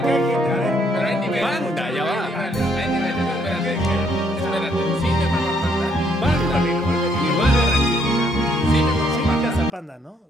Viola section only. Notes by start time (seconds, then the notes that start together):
0.02 C#4
0.63 C4
1.27 F3
1.90 C4
2.54 G#3 C4
2.85 G#3 C4
3.15 G#3 C4
3.46 G#3 C4
3.77 G3 C#4
4.08 G3 C#4
4.38 G3 C#4
4.70 G3 C#4
5.02 G3 C4
5.33 G3 C4
5.63 G3 C4
5.94 G3 C4
6.24 F3 F4
6.54 F3 F4
6.85 F3 F4
7.14 F3 F4
7.44 A#3 F4
7.75 A#3 F4
8.04 A#3 F4
8.34 A#3 F4
8.64 A#3 D#4
8.94 A#3 D#4
9.24 A#3 D#4
9.54 A#3 D#4